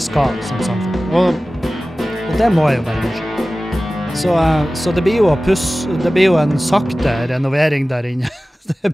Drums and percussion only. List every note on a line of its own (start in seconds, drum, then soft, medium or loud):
0.16 kick medium
0.24 kick loud
0.24 snare loud
0.24 crash medium
0.59 snare loud
0.59 crash medium
0.93 kick loud
0.93 snare loud
0.93 crash medium
1.27 snare loud
1.27 crash medium
1.54 kick medium
1.63 kick loud
1.63 snare loud
1.63 crash medium
1.63 shaker medium
1.81 shaker medium
1.98 snare loud
1.98 crash medium
1.98 shaker loud
2.15 shaker medium
2.33 kick loud
2.33 snare loud
2.33 crash medium
2.33 shaker medium
2.51 shaker medium
2.67 snare loud
2.67 crash medium
2.67 shaker medium
2.84 shaker medium
2.94 kick medium
3.02 kick medium
3.02 snare loud
3.02 crash medium
3.02 shaker loud
3.37 snare loud
3.37 crash medium
3.37 shaker loud
3.72 kick loud
3.72 snare medium
3.72 shaker loud
3.90 high tom medium
3.90 shaker medium
4.08 mid tom medium
4.08 shaker loud
4.24 floor tom loud
4.24 shaker medium
4.41 kick loud
4.41 crash medium
4.41 shaker medium
4.59 kick medium
4.59 crash soft
4.77 crash medium
4.94 kick medium
4.94 crash medium
5.11 crash soft
5.29 kick medium
5.29 crash medium
5.46 crash medium
5.63 kick medium
5.63 crash medium
5.81 crash medium
5.99 snare loud
6.16 high tom loud
6.34 high tom loud
6.51 mid tom loud
6.68 mid tom loud
6.86 floor tom loud
6.99 kick loud
6.99 snare medium
6.99 crash loud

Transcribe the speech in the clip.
skal som samfunn. Og, og det må jeg jo bare innse. Så, så det blir å Det blir jo en sakte renovering der inne. Det